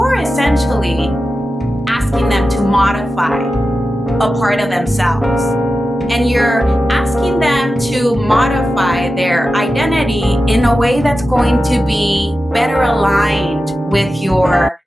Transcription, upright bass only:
0, 0, Header, 1, 3, 480
1, 0, Start_track
1, 0, Tempo, 769231
1, 1334, Time_signature, 4, 2, 24, 8
1, 9169, End_track
2, 0, Start_track
2, 0, Title_t, "Upright bass"
2, 0, Program_c, 0, 32
2, 0, Note_on_c, 0, 37, 83
2, 107, Note_off_c, 0, 37, 0
2, 281, Note_on_c, 0, 36, 87
2, 687, Note_off_c, 0, 36, 0
2, 1000, Note_on_c, 0, 34, 85
2, 1086, Note_off_c, 0, 34, 0
2, 1242, Note_on_c, 0, 32, 80
2, 1327, Note_off_c, 0, 32, 0
2, 1349, Note_on_c, 0, 34, 100
2, 1549, Note_off_c, 0, 34, 0
2, 1724, Note_on_c, 0, 36, 78
2, 1808, Note_off_c, 0, 36, 0
2, 2203, Note_on_c, 0, 34, 85
2, 2493, Note_off_c, 0, 34, 0
2, 2547, Note_on_c, 0, 34, 91
2, 2747, Note_off_c, 0, 34, 0
2, 3030, Note_on_c, 0, 32, 86
2, 3229, Note_off_c, 0, 32, 0
2, 3269, Note_on_c, 0, 34, 90
2, 3584, Note_off_c, 0, 34, 0
2, 3747, Note_on_c, 0, 37, 100
2, 3948, Note_off_c, 0, 37, 0
2, 4123, Note_on_c, 0, 36, 84
2, 4529, Note_off_c, 0, 36, 0
2, 4841, Note_on_c, 0, 34, 87
2, 4926, Note_off_c, 0, 34, 0
2, 5079, Note_on_c, 0, 32, 77
2, 5187, Note_off_c, 0, 32, 0
2, 5187, Note_on_c, 0, 34, 97
2, 5387, Note_off_c, 0, 34, 0
2, 5562, Note_on_c, 0, 36, 91
2, 5647, Note_off_c, 0, 36, 0
2, 6041, Note_on_c, 0, 34, 78
2, 6332, Note_off_c, 0, 34, 0
2, 6384, Note_on_c, 0, 34, 92
2, 6586, Note_off_c, 0, 34, 0
2, 6624, Note_on_c, 0, 32, 85
2, 6735, Note_off_c, 0, 32, 0
2, 6865, Note_on_c, 0, 34, 87
2, 7066, Note_off_c, 0, 34, 0
2, 7105, Note_on_c, 0, 36, 101
2, 7421, Note_off_c, 0, 36, 0
2, 7585, Note_on_c, 0, 39, 82
2, 7786, Note_off_c, 0, 39, 0
2, 7959, Note_on_c, 0, 36, 78
2, 8366, Note_off_c, 0, 36, 0
2, 8680, Note_on_c, 0, 34, 91
2, 8766, Note_off_c, 0, 34, 0
2, 8919, Note_on_c, 0, 34, 86
2, 9005, Note_off_c, 0, 34, 0
2, 9027, Note_on_c, 0, 36, 92
2, 9169, Note_off_c, 0, 36, 0
2, 9169, End_track
3, 0, Start_track
3, 0, Title_t, "Muted upright bass strokes"
3, 867, Note_on_c, 9, 29, 40
3, 930, Note_off_c, 9, 29, 0
3, 2070, Note_on_c, 9, 29, 46
3, 2132, Note_off_c, 9, 29, 0
3, 4707, Note_on_c, 9, 29, 38
3, 4770, Note_off_c, 9, 29, 0
3, 5907, Note_on_c, 9, 29, 43
3, 5969, Note_off_c, 9, 29, 0
3, 8548, Note_on_c, 9, 29, 44
3, 8610, Note_off_c, 9, 29, 0
3, 9169, End_track
0, 0, End_of_file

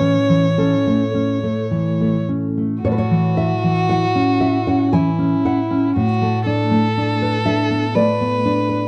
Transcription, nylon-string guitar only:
0, 0, Header, 1, 2, 480
1, 0, Start_track
1, 0, Key_signature, 3, "major"
1, 0, Tempo, 1140684
1, 1192, Tempo, 1039861
1, 1193, Time_signature, 3, 2, 24, 8
1, 2632, Tempo, 988468
1, 4051, End_track
2, 0, Start_track
2, 0, Title_t, "Nylon-string guitar"
2, 0, Program_c, 0, 24
2, 0, Note_on_c, 0, 45, 62
2, 0, Note_on_c, 0, 52, 48
2, 0, Note_on_c, 0, 61, 47
2, 0, Note_on_c, 0, 71, 96
2, 69, Note_off_c, 0, 52, 0
2, 123, Note_on_c, 0, 52, 45
2, 191, Note_off_c, 0, 61, 0
2, 221, Note_off_c, 0, 71, 0
2, 244, Note_on_c, 0, 69, 53
2, 245, Note_on_c, 0, 61, 47
2, 313, Note_off_c, 0, 52, 0
2, 366, Note_on_c, 0, 57, 47
2, 433, Note_off_c, 0, 61, 0
2, 479, Note_off_c, 0, 57, 0
2, 480, Note_on_c, 0, 61, 48
2, 601, Note_off_c, 0, 61, 0
2, 603, Note_on_c, 0, 57, 44
2, 702, Note_off_c, 0, 69, 0
2, 720, Note_on_c, 0, 52, 39
2, 790, Note_off_c, 0, 57, 0
2, 844, Note_on_c, 0, 57, 39
2, 910, Note_off_c, 0, 52, 0
2, 962, Note_on_c, 0, 61, 46
2, 1034, Note_off_c, 0, 57, 0
2, 1084, Note_on_c, 0, 57, 38
2, 1150, Note_off_c, 0, 61, 0
2, 1180, Note_off_c, 0, 45, 0
2, 1196, Note_off_c, 0, 57, 0
2, 1197, Note_on_c, 0, 45, 56
2, 1199, Note_on_c, 0, 73, 74
2, 1228, Note_off_c, 0, 73, 0
2, 1231, Note_on_c, 0, 71, 63
2, 1259, Note_off_c, 0, 71, 0
2, 1261, Note_on_c, 0, 73, 73
2, 1320, Note_on_c, 0, 52, 43
2, 1431, Note_off_c, 0, 73, 0
2, 1440, Note_on_c, 0, 64, 45
2, 1441, Note_on_c, 0, 76, 72
2, 1511, Note_off_c, 0, 52, 0
2, 1564, Note_on_c, 0, 52, 36
2, 1631, Note_off_c, 0, 64, 0
2, 1669, Note_off_c, 0, 76, 0
2, 1681, Note_on_c, 0, 78, 70
2, 1683, Note_on_c, 0, 64, 48
2, 1753, Note_off_c, 0, 52, 0
2, 1801, Note_on_c, 0, 61, 43
2, 1874, Note_off_c, 0, 64, 0
2, 1911, Note_off_c, 0, 78, 0
2, 1918, Note_on_c, 0, 76, 67
2, 1921, Note_on_c, 0, 64, 44
2, 1994, Note_off_c, 0, 61, 0
2, 2039, Note_off_c, 0, 76, 0
2, 2040, Note_on_c, 0, 61, 45
2, 2041, Note_on_c, 0, 78, 72
2, 2113, Note_off_c, 0, 64, 0
2, 2157, Note_off_c, 0, 78, 0
2, 2159, Note_on_c, 0, 80, 80
2, 2163, Note_on_c, 0, 52, 43
2, 2232, Note_off_c, 0, 61, 0
2, 2278, Note_on_c, 0, 61, 43
2, 2352, Note_off_c, 0, 52, 0
2, 2387, Note_off_c, 0, 80, 0
2, 2400, Note_on_c, 0, 64, 48
2, 2402, Note_on_c, 0, 78, 69
2, 2467, Note_off_c, 0, 61, 0
2, 2519, Note_on_c, 0, 61, 44
2, 2588, Note_off_c, 0, 64, 0
2, 2617, Note_off_c, 0, 45, 0
2, 2635, Note_off_c, 0, 61, 0
2, 2636, Note_on_c, 0, 45, 61
2, 2761, Note_on_c, 0, 57, 45
2, 2879, Note_on_c, 0, 62, 55
2, 2956, Note_off_c, 0, 57, 0
2, 3000, Note_on_c, 0, 57, 40
2, 3075, Note_off_c, 0, 62, 0
2, 3128, Note_on_c, 0, 62, 44
2, 3195, Note_off_c, 0, 57, 0
2, 3248, Note_on_c, 0, 71, 49
2, 3318, Note_off_c, 0, 62, 0
2, 3345, Note_off_c, 0, 78, 0
2, 3362, Note_on_c, 0, 76, 79
2, 3365, Note_on_c, 0, 62, 47
2, 3436, Note_off_c, 0, 71, 0
2, 3483, Note_on_c, 0, 59, 46
2, 3553, Note_off_c, 0, 62, 0
2, 3589, Note_off_c, 0, 76, 0
2, 3603, Note_on_c, 0, 74, 73
2, 3605, Note_on_c, 0, 57, 49
2, 3671, Note_off_c, 0, 59, 0
2, 3727, Note_on_c, 0, 59, 46
2, 3792, Note_off_c, 0, 57, 0
2, 3847, Note_on_c, 0, 62, 49
2, 3912, Note_off_c, 0, 59, 0
2, 3962, Note_on_c, 0, 71, 44
2, 4032, Note_off_c, 0, 62, 0
2, 4051, Note_off_c, 0, 45, 0
2, 4051, Note_off_c, 0, 71, 0
2, 4051, Note_off_c, 0, 74, 0
2, 4051, End_track
0, 0, End_of_file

